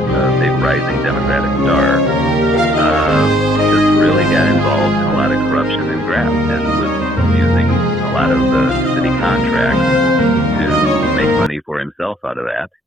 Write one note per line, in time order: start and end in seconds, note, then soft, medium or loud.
0.00 0.15 C4 medium
0.00 0.41 C5 medium
0.00 0.66 C6 medium
0.07 0.14 C2 medium
0.07 0.54 C3 loud
0.07 1.09 C3 medium
0.07 0.57 D#3 medium
0.07 0.56 G3 loud
0.07 0.56 C4 medium
0.07 0.23 C4 medium
0.07 0.24 D#4 medium
0.07 0.56 G4 medium
0.07 0.57 G4 medium
0.07 0.56 G4 medium
0.07 1.05 D#5 medium
0.24 0.31 C2 medium
0.24 0.40 F4 medium
0.24 0.31 G4 medium
0.34 1.09 D#4 medium
0.41 0.48 C2 medium
0.41 0.48 D#4 medium
0.41 1.07 G4 loud
0.57 0.64 C2 loud
0.57 1.07 D#3 medium
0.57 0.90 G3 loud
0.57 0.73 C4 medium
0.57 1.07 C4 medium
0.57 0.90 G4 loud
0.57 0.88 G4 medium
0.57 0.90 G4 medium
0.57 0.92 G4 loud
0.57 0.74 D#5 medium
0.67 0.82 C6 medium
0.75 0.89 D#5 medium
0.83 0.98 C6 medium
0.89 0.98 C2 medium
0.89 0.98 A#3 loud
0.89 0.97 D#4 medium
0.89 1.07 A#4 loud
0.89 1.06 A#4 loud
0.89 1.07 A#4 loud
1.07 1.14 C#2 loud
1.07 2.08 C#3 medium
1.07 1.56 F3 medium
1.07 1.23 G#3 medium
1.07 1.56 G#3 loud
1.07 1.56 G#3 medium
1.07 1.24 F4 medium
1.07 1.56 G#4 medium
1.07 1.58 G#4 loud
1.07 1.56 G#4 medium
1.07 1.58 G#4 medium
1.07 2.07 C#5 medium
1.16 2.09 C#4 medium
1.23 1.31 C#2 medium
1.23 2.09 F3 medium
1.23 1.31 F4 medium
1.23 1.40 G#4 medium
1.39 1.47 C#2 medium
1.39 1.47 C#4 medium
1.39 1.56 D#4 medium
1.39 2.09 G#4 medium
1.48 2.08 F4 medium
1.56 1.64 C#2 loud
1.56 2.06 F3 loud
1.56 1.73 G#3 loud
1.56 2.06 G#3 loud
1.56 2.06 C#4 loud
1.56 2.07 F4 medium
1.56 2.06 C#5 loud
1.56 1.72 F5 medium
1.64 1.80 G#5 medium
1.73 1.80 C#2 medium
1.73 1.81 F4 medium
1.81 1.98 G#5 medium
2.06 3.03 D#2 loud
2.06 3.09 D#3 loud
2.06 3.03 D#3 loud
2.06 3.03 G3 loud
2.06 2.57 A#3 loud
2.06 2.55 G4 loud
2.06 3.04 G4 loud
2.06 2.56 A#4 loud
2.06 2.57 A#4 loud
2.06 3.03 A#4 medium
2.06 2.56 A#4 loud
2.15 3.08 A#3 medium
2.23 3.32 D#4 medium
2.31 3.08 G4 medium
2.56 2.74 F4 loud
2.56 3.07 A#4 loud
2.56 2.73 F5 loud
2.56 2.65 F5 loud
2.56 2.64 F5 loud
2.56 2.74 F5 loud
2.73 2.91 D#4 loud
2.73 2.89 D#5 loud
2.73 2.90 D#5 loud
2.73 2.92 D#5 loud
2.73 2.91 D#5 medium
2.82 2.99 A#5 medium
2.90 2.98 C#4 loud
2.90 3.07 C#5 loud
2.90 3.08 C#5 loud
2.90 3.09 G5 medium
3.07 5.98 G#1 loud
3.07 4.07 G#2 loud
3.07 3.56 D#3 medium
3.07 3.57 G#3 medium
3.07 3.57 C4 loud
3.07 3.58 G#4 loud
3.07 3.57 G#4 loud
3.07 3.57 C5 loud
3.17 4.10 D#3 medium
3.25 4.25 G#3 medium
3.33 3.49 D#4 medium
3.50 4.10 D#4 medium
3.56 4.07 D#3 loud
3.56 4.07 G#3 loud
3.56 4.08 D#4 loud
3.56 4.08 G#4 loud
3.56 3.75 A#4 loud
3.56 3.90 D#5 loud
3.56 4.08 D#5 loud
3.56 3.90 D#5 loud
3.74 3.91 G#4 loud
3.91 4.08 G4 loud
4.00 4.68 G#5 medium
4.07 5.10 G#2 loud
4.07 4.59 F3 loud
4.07 4.59 G#3 loud
4.07 4.59 C4 loud
4.07 4.57 F4 loud
4.07 5.11 F4 loud
4.07 4.58 C5 loud
4.07 4.59 C5 loud
4.07 4.55 C5 loud
4.07 4.57 C5 loud
4.07 4.61 C5 loud
4.17 5.12 F3 medium
4.26 5.27 G#3 medium
4.34 4.50 F4 medium
4.51 5.13 F4 medium
4.58 5.10 F3 loud
4.58 4.95 G#3 loud
4.58 5.09 G#3 loud
4.58 5.09 F4 medium
4.58 5.10 G#4 loud
4.58 5.13 G#4 loud
4.58 5.12 G#4 loud
4.58 5.08 C5 medium
5.10 6.16 G#2 medium
5.10 5.97 D#3 medium
5.10 5.96 G#3 medium
5.10 5.61 C4 loud
5.10 5.89 D#4 medium
5.10 5.59 G#4 medium
5.10 5.58 C5 medium
5.10 5.61 C5 loud
5.10 5.64 C5 medium
5.10 5.62 C5 medium
5.10 5.64 C5 loud
5.20 6.14 D#3 medium
5.28 6.16 G#3 medium
5.46 6.16 G#4 medium
5.55 6.31 D#4 medium
5.62 5.79 A#3 medium
5.62 5.79 G#4 medium
5.62 5.82 A#4 medium
5.62 5.70 A#4 medium
5.62 5.79 A#4 loud
5.62 5.80 A#4 loud
5.78 5.96 G3 loud
5.78 5.97 G4 medium
5.78 5.99 G4 medium
5.78 5.98 G4 medium
5.78 5.87 A#4 medium
5.78 5.97 D#5 medium
5.90 6.06 G#5 medium
5.97 6.15 G#3 medium
5.97 6.15 G#4 medium
5.97 6.05 G#4 medium
5.97 6.15 G#4 medium
5.97 6.14 C5 medium
6.07 6.17 G#5 medium
6.13 6.21 D#2 medium
6.13 7.19 D#3 medium
6.13 6.63 G3 medium
6.13 6.31 A#3 loud
6.13 6.65 A#3 loud
6.13 6.65 A#4 loud
6.13 6.68 A#4 loud
6.13 6.66 A#4 loud
6.13 6.65 A#4 loud
6.13 7.14 D#5 medium
6.24 7.19 G3 medium
6.32 6.39 D#2 medium
6.32 7.19 D#4 medium
6.32 6.40 G4 medium
6.48 6.57 D#2 medium
6.48 6.55 D#3 medium
6.48 6.55 G3 medium
6.48 6.56 D#4 medium
6.48 7.18 G4 medium
6.57 7.18 D#5 medium
6.66 6.74 D#2 medium
6.66 7.16 G3 loud
6.66 6.82 A#3 loud
6.66 6.83 D#4 medium
6.66 6.83 D#5 loud
6.66 6.74 D#5 loud
6.66 6.83 D#5 loud
6.75 6.90 G5 medium
6.83 7.00 C#4 loud
6.83 7.00 C#5 medium
6.83 7.00 C#5 loud
6.83 7.00 C#5 medium
6.83 7.00 A#5 medium
6.98 7.07 D#2 medium
6.98 7.06 D#3 medium
6.98 7.05 G3 medium
6.98 7.08 C4 loud
6.98 7.07 D#4 medium
6.98 7.17 C5 medium
6.98 7.08 C5 loud
6.98 7.17 C5 loud
6.98 7.18 C5 medium
7.10 7.19 G5 medium
7.16 7.65 F2 loud
7.16 7.24 F2 medium
7.16 8.21 F3 medium
7.16 7.67 G#3 loud
7.16 7.67 A#3 loud
7.16 7.33 C4 loud
7.16 7.67 A#4 loud
7.16 7.69 A#4 loud
7.16 7.67 A#4 loud
7.16 7.68 A#4 loud
7.16 8.19 C5 medium
7.27 8.21 G#3 medium
7.34 7.42 F2 medium
7.34 7.41 G#4 medium
7.44 8.20 F4 medium
7.51 7.58 F2 medium
7.51 7.57 C3 medium
7.51 7.57 G#3 medium
7.51 7.58 F4 medium
7.51 8.20 G#4 medium
7.68 7.75 F2 medium
7.68 8.18 F3 loud
7.68 8.18 G#3 loud
7.68 7.84 C4 loud
7.68 8.18 G#4 loud
7.68 8.20 G#4 medium
7.68 8.18 G#4 loud
7.68 8.21 G#4 loud
7.85 7.92 F2 medium
7.85 7.92 G#4 medium
7.85 8.00 F5 medium
8.01 8.07 C3 medium
8.01 8.08 G#3 medium
8.01 8.20 F5 medium
8.18 8.26 C2 loud
8.18 9.21 C3 medium
8.18 8.35 D#3 medium
8.18 8.34 C4 loud
8.18 8.69 C4 loud
8.18 8.68 C5 loud
8.18 8.69 C5 loud
8.18 9.20 D#5 medium
8.27 9.21 G3 medium
8.35 8.43 C2 medium
8.35 8.52 G3 medium
8.35 8.43 G4 medium
8.52 8.60 C2 medium
8.52 8.69 D#3 loud
8.52 8.58 D#3 medium
8.52 8.58 G3 medium
8.52 8.60 D#4 medium
8.52 9.21 G4 medium
8.68 8.76 C2 loud
8.68 9.67 C3 medium
8.68 8.86 C4 medium
8.68 8.85 F4 loud
8.68 8.86 F5 loud
8.68 8.87 F5 loud
8.68 8.77 F5 loud
8.77 8.93 G5 medium
8.85 9.02 D#4 loud
8.85 9.02 D#5 medium
8.85 9.01 D#5 medium
8.85 9.03 D#5 loud
8.85 8.94 D#5 medium
8.94 9.09 G5 medium
9.01 9.10 C2 medium
9.01 9.08 D#3 medium
9.01 9.08 G3 medium
9.01 9.19 C4 loud
9.01 9.10 D#4 medium
9.01 9.20 C5 loud
9.01 9.19 C5 loud
9.01 9.21 C5 loud
9.11 9.21 G5 medium
9.18 9.26 C#2 loud
9.18 9.35 G#3 loud
9.18 9.68 A#3 loud
9.18 9.68 A#4 loud
9.18 9.69 A#4 loud
9.18 10.19 F5 loud
9.27 10.20 G#3 medium
9.36 9.42 C#2 medium
9.36 10.21 F3 medium
9.36 9.43 F4 medium
9.45 9.59 F4 medium
9.51 9.59 C#2 medium
9.51 9.58 F3 medium
9.51 9.58 G#3 medium
9.51 9.59 C#4 medium
9.51 10.21 G#4 medium
9.61 10.20 F4 medium
9.68 9.75 C#2 loud
9.68 9.85 F3 loud
9.68 9.85 G#3 loud
9.68 10.19 C4 loud
9.68 10.17 C5 loud
9.68 10.18 C5 loud
9.68 10.21 C5 loud
9.85 9.92 C#2 medium
9.85 9.92 D#3 loud
9.85 9.93 F4 medium
9.93 10.08 G#5 medium
10.01 10.08 F3 loud
10.01 10.08 F3 medium
10.01 10.08 G#3 loud
10.01 10.20 F5 medium
10.17 10.25 D#2 loud
10.17 11.20 D#3 medium
10.17 11.17 G3 loud
10.17 10.68 A#3 loud
10.17 10.35 A#3 loud
10.17 10.50 A#4 loud
10.17 10.68 A#4 loud
10.17 10.69 A#4 loud
10.17 11.17 A#4 medium
10.17 10.52 A#4 loud
10.26 11.20 G3 medium
10.35 10.42 D#2 medium
10.35 10.50 D#4 medium
10.35 10.42 G4 medium
10.43 11.20 G4 medium
10.51 10.59 D#2 medium
10.51 10.58 D#3 loud
10.51 10.57 G3 loud
10.51 11.43 D#4 medium
10.51 10.59 D#4 medium
10.60 10.76 D#5 medium
10.68 10.75 D#2 loud
10.68 10.84 A#3 loud
10.68 10.85 D#4 loud
10.68 10.87 D#5 loud
10.68 10.86 D#5 loud
10.68 10.85 D#5 loud
10.68 10.88 D#5 loud
10.84 11.02 C#4 loud
10.84 11.01 C#5 loud
10.84 10.92 C#5 loud
10.84 11.04 C#5 loud
10.84 11.02 G5 medium
11.00 11.09 D#2 medium
11.00 11.07 D#3 loud
11.00 11.07 G3 medium
11.00 11.19 C4 loud
11.00 11.08 D#4 medium
11.00 11.18 C5 loud
11.00 11.19 C5 loud
11.00 11.21 G5 medium
11.17 11.26 G#1 loud
11.17 11.46 G#2 loud
11.17 11.35 D#3 loud
11.17 11.46 A#3 loud
11.17 11.34 C4 loud
11.17 11.46 A#4 loud
11.17 11.46 C5 loud
11.28 11.46 D#3 medium
11.35 11.42 G#1 medium
11.35 11.42 F3 loud
11.35 11.46 G#3 medium
11.35 11.42 G#4 medium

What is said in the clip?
uh, big rising Democratic star, um, just really got involved in a lot of corruption and graft and was using a lot of the city contracts to make money for himself out of that.